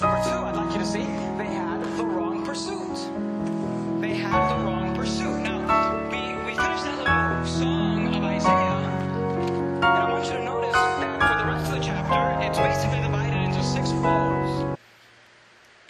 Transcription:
0.02 B1 D#5 G#5 B5 D#6
0.26 B2
0.51 E3
0.74 G#3
0.98 C#4
1.22 F#4
1.46 E4
1.69 G#4
1.93 E4
2.17 G#4
2.41 E4
2.66 F#4
2.90 C#4
3.15 G#3
3.39 E3
3.63 B2
3.86 E3
4.10 B2
4.31 D2 C#5 F#5 A5 C#6
4.54 A2
4.78 F#3
5.02 A3
5.25 D4
5.48 F#4
5.69 D4 E5 A5 C#6 E6
5.92 A4
6.12 F#4
6.36 A4
6.58 F#4 F#5 B5 D6 F#6
6.82 D4
7.06 E2 G#5 C#6 E6 G#6
7.31 B2
7.54 E3
7.78 G#3
8.01 B3
8.23 D#4
8.44 F#2 C#5 F#5 A#5 C#6
8.69 C#3
8.91 F#3
9.15 A#3
9.36 F4
9.60 C#4
9.82 F#4 F5 A#5 C#6 F6
10.06 A#4
10.29 F#4
10.52 A#4
10.74 F#4 F#5 C6 D#6 F#6
10.98 C#4
11.20 G#1 G#5 D6 F6 G#6
11.44 D#2
11.65 C3
11.87 G3
12.09 C4 C5 F5 G#5 C6
12.35 D#4
12.57 F#1 G#4 C#5 E5 G#5
12.83 C#2
13.06 C#3
13.33 F#3
13.57 B3
13.80 E4
14.03 C#4 B4 E5 G#5 B5
14.31 F#4
14.57 C#4

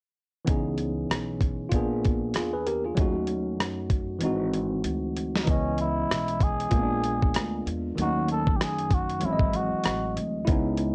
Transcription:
0.45 C#2 E3 B3 C#4, kick, closed hi-hat
0.49 D#4 G#4
0.78 closed hi-hat
1.10 B1, cross-stick, closed hi-hat
1.41 kick, closed hi-hat
1.69 A#1 A#3 B3 F4, kick, closed hi-hat
1.74 D4 G#4
2.04 kick, closed hi-hat
2.34 E2 F4 G#4, cross-stick, closed hi-hat
2.53 G#4 B4
2.67 G4 A#4, closed hi-hat
2.85 F4 G#4
2.95 D#2 F#3 A3 C#4, kick, closed hi-hat
3.00 D#4 F#4
3.27 closed hi-hat
3.59 F#2, cross-stick, closed hi-hat
3.90 kick, closed hi-hat
4.19 G#1 E3 G#3 C4, closed hi-hat
4.23 D#4 F#4
4.54 closed hi-hat
4.84 D2, closed hi-hat
5.17 closed hi-hat
5.36 snare
5.43 E3 G#3 D#4
5.47 C#2 B3 C#4 D#5, kick, closed hi-hat
5.78 E4, closed hi-hat
6.10 B1, cross-stick, closed hi-hat
6.28 closed hi-hat
6.40 G#4, kick, closed hi-hat
6.60 closed hi-hat
6.70 A#1 G#3 A#3 F4, kick, closed hi-hat
6.75 B3 C4
6.83 D4
7.04 closed hi-hat
7.22 kick
7.34 D2, cross-stick, closed hi-hat
7.66 E2, closed hi-hat
7.95 D#2 D#3 F#3 A3, closed hi-hat
8.00 C#4 D#4 F#4
8.28 A4, closed hi-hat
8.47 kick
8.56 G4
8.61 F#2 G#4, cross-stick, closed hi-hat
8.78 closed hi-hat
8.91 F#4, kick, closed hi-hat
9.09 closed hi-hat
9.20 G#1 E3 F#3 G#3, closed hi-hat
9.25 C4 C#4 E4
9.33 D#5
9.39 kick
9.53 F#4, closed hi-hat
9.72 muted upright bass stroke
9.84 A1, cross-stick, closed hi-hat
10.16 D2, closed hi-hat
10.45 C#2 G#3 B3 E4, kick, closed hi-hat
10.49 C#4 D#4
10.77 closed hi-hat

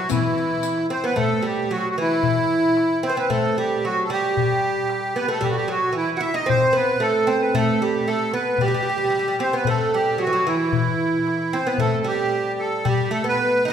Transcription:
0.09 E3 E4, riq, darbuka dum
0.38 riq, darbuka ka
0.63 riq, darbuka tek
0.78 darbuka ka
0.90 C4 C5, riq, darbuka tek
1.04 B3 B4, darbuka ka
1.16 A3 A4, darbuka dum
1.42 G3 G4
1.71 F#3 F#4, darbuka ka
1.90 F#4
1.98 E3 E4
2.23 darbuka dum
2.50 darbuka ka
2.77 darbuka tek
3.03 C4 C5, darbuka ka
3.09 B3
3.17 C4 B4
3.30 A3 A4, darbuka dum
3.44 darbuka ka
3.57 G3 G4, darbuka ka
3.84 F#3 F#4, darbuka ka
4.04 A4
4.09 G3 G4, darbuka tek
4.37 darbuka dum
4.89 darbuka tek
5.15 B3 B4, darbuka ka
5.28 A3 A4
5.41 G3 G4, darbuka dum
5.50 F#4
5.57 G4
5.68 F#3 F#4, darbuka ka
5.92 E3
5.97 E4
6.17 E4 F#4 F#5
6.21 E5, darbuka tek
6.34 D#4 D#5
6.46 C4 C5, darbuka dum
6.73 B3 B4, darbuka ka
7.00 A3 A4, darbuka tek
7.27 C4 C5, darbuka ka
7.41 B4
7.54 A3 A4, darbuka dum
7.67 darbuka ka
7.82 G3 G4
7.93 darbuka ka
8.06 A3 A4, darbuka ka
8.32 B3 B4, darbuka tek
8.58 G3 G4, darbuka dum
8.68 G3
8.74 G3
8.83 G3, darbuka ka
8.90 G3
8.98 G3
9.04 G3
9.10 G3, darbuka tek
9.19 G3
9.25 G3, darbuka ka
9.39 C4 C5, darbuka tek
9.51 B3, darbuka ka
9.56 B4
9.65 A3, darbuka dum
9.69 A4
9.94 G3 G4
10.18 F#3 F#4, darbuka ka
10.27 E3
10.33 F#3
10.45 E3 E4, darbuka tek
10.72 darbuka dum
10.99 darbuka ka
11.27 darbuka tek
11.53 C4 C5, darbuka ka
11.66 B3 B4
11.78 A3 A4, darbuka dum
11.91 darbuka ka
12.01 G3 A4
12.06 G4, darbuka ka
12.32 darbuka ka
12.59 A4
12.85 G3 G4, darbuka dum
13.11 A3 A4, darbuka ka
13.24 B3
13.28 B4
13.37 darbuka tek
13.65 D#4 E4 D#5, darbuka ka

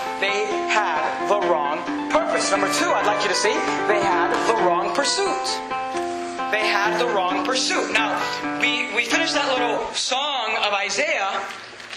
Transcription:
Already playing: F3 C4 D4 B4
0.05 A4, shaker
0.28 C4
0.50 F4, shaker
0.74 shaker
0.96 C4, shaker
1.20 F4
1.41 F3, shaker
1.65 C5
1.86 G2, shaker
1.98 A5
2.10 G5
2.21 F5
2.33 E5
2.42 D5, shaker
2.55 D3 E5
2.66 D5
2.76 C5, shaker
2.89 B4
3.00 D3 C5
3.12 D5
3.21 C5, shaker
3.33 B4
3.43 A4, shaker
3.56 G4
3.67 D3 A4, shaker
3.79 G4
3.90 F4
4.01 E4
4.11 D3 F4, shaker
4.24 E4
4.35 D4
4.46 E4
4.56 F3, shaker
5.02 B4, shaker
5.26 C4
5.47 A4, shaker
5.71 C4
5.91 F4, shaker
6.15 shaker
6.37 C4, shaker
6.62 F4
6.83 F3, shaker
7.08 C5
7.28 G2, shaker
7.40 shaker
7.73 C5, shaker
7.96 D3, shaker
8.19 B4, shaker
8.43 D3
8.64 D4, shaker
8.75 shaker
9.10 D3, shaker
9.34 D4
9.55 D3, shaker

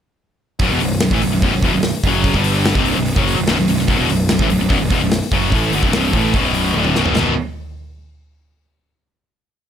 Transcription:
0.59 B0 B1 F#2, kick, open hi-hat
0.71 E1 E2 B2
0.80 B0 B1 F#2, open hi-hat
1.00 B0 B1 F#2, snare, open hi-hat
1.11 A1 A2 E3, kick
1.22 B0 B1 F#2, open hi-hat
1.32 B0 B1 F#2
1.42 B0 B1 F#2, kick, open hi-hat
1.53 B0 B1 F#2
1.62 E1 E2 B2, kick, open hi-hat
1.73 B0 B1
1.77 F#2
1.83 snare, open hi-hat
2.03 F#1 F#2 C#3, kick, open hi-hat
2.08 F#3
2.24 kick, open hi-hat
2.34 G1 G2 D3 G3, kick
2.44 open hi-hat
2.65 snare, open hi-hat
2.75 C1 C2 G2 C3, kick
2.86 open hi-hat
2.97 B0 B1 F#2
3.06 open hi-hat
3.16 F#1 F#2 C#3 F#3, kick
3.27 open hi-hat
3.37 B0 B1 F#2
3.47 B0 B1 F#2, snare, open hi-hat
3.58 B0 B1 F#2
3.68 B0 B1 F#2, open hi-hat
3.79 B0 B1 F#2, snare
3.88 B0 B1 F#2, kick, open hi-hat
3.99 E1 E2 B2
4.09 B0 B1 F#2, open hi-hat
4.29 B0 B1 F#2, snare, open hi-hat
4.39 A1 A2, kick
4.43 E3
4.50 B0 B1 F#2, open hi-hat
4.61 B0 B1 F#2
4.69 B0 B1 F#2, kick, open hi-hat
4.80 B0 B1 F#2
4.90 E1 E2 B2, kick, open hi-hat
5.01 B0 B1 F#2
5.11 snare, open hi-hat
5.32 F#1 F#2 C#3 F#3, kick, open hi-hat
5.52 A1 A2 E3 A3, kick, open hi-hat
5.72 G1 G2 D3, open hi-hat
5.83 B0 B1 F#2, kick
5.93 C1 C2 G2 C3, snare, open hi-hat
6.13 A1 A2 E3, kick, open hi-hat
6.17 A3
6.33 B0, kick, open hi-hat
6.38 B1 F#2 B2
6.54 open hi-hat
6.74 D1 D2 A2 D3, high tom
6.85 mid tom
6.96 B0 B1 F#2 B2, snare
7.06 floor tom
7.15 B0 B1 F#2 B2, snare, floor tom

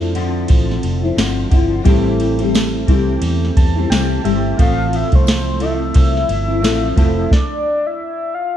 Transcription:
Already playing: F2 F3 C4 D4 E4 A4
0.14 D3 F3 C4 E4, ride
0.48 A1, kick, ride
0.71 snare
0.83 F1, ride
1.03 F3 C4 E4
1.16 G1 D3 F3 C4 E4, snare, ride, tambourine
1.49 G1 D3 F3 C4 E4, kick, ride
1.84 A1 A2 E3 G3 A3 C4 E4, kick, ride
1.88 E4 A4
2.20 ride
2.39 G3 C4 E4, ride
2.55 snare, ride, tambourine
2.87 C2 E3 G3 C4 E4, kick, ride
3.22 E2, ride
3.45 snare
3.57 E2 A5, kick, ride
3.76 G3 C4 E4
3.89 C2 E3 G3 C4 E4 G5, snare, ride, tambourine
4.23 G1 E3 G3 C4 E4 E5, ride
4.57 A1 A2 E3 F3 A3 C4 F5, kick, ride
4.62 A4
4.93 E5, ride
5.12 C2 A3 C4 E4 C5, kick, ride
5.27 snare, ride, tambourine
5.60 F3 A3 C4 E4 E5, ride
5.94 C2, kick, ride
6.17 snare
6.29 G1, ride
6.48 A3 C4 E4
6.61 A1 F3 A3 C4 E4, snare, ride, tambourine
6.96 F1 F3 A3 C4 E4 A4, kick, ride
7.31 D5, kick, snare
7.87 E5
8.34 F5

